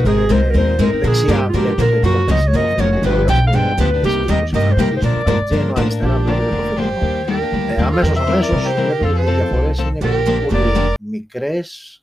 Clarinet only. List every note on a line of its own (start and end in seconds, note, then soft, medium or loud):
0.07 0.34 G#4 medium
0.32 0.52 C5 medium
0.50 0.56 A#4 medium
0.58 0.85 C5 medium
0.83 1.09 A#4 medium
1.07 1.33 G#4 medium
1.32 1.47 G4 medium
1.49 1.57 F4 medium
1.56 1.80 G4 medium
1.81 2.03 A#4 medium
2.06 2.28 F#4 loud
2.31 2.49 D#5 medium
2.48 2.58 C#5 medium
2.56 2.82 D#5 loud
2.81 3.04 C#5 medium
3.06 3.28 B4 loud
3.30 3.44 G5 loud
3.47 3.56 F5 medium
3.55 3.79 G5 loud
3.80 4.02 B4 medium
4.05 4.32 G4 loud
4.30 4.45 D#5 medium
4.55 4.73 D#5 medium
4.72 4.82 C5 medium
4.80 4.95 A#4 medium
4.97 5.00 C5 medium
5.05 5.74 D5 medium
6.05 6.31 G4 medium
6.29 6.81 D5 medium
6.79 7.28 C5 medium
7.30 7.88 A#4 medium
7.93 8.05 A4 medium
8.03 8.15 A#4 medium
8.16 8.39 E5 medium
8.43 8.69 D5 medium
8.67 8.93 C5 medium
8.92 9.06 A#4 medium
9.05 9.17 A4 medium
9.18 9.63 C5 medium
10.04 10.49 A#4 medium
10.54 10.96 D5 medium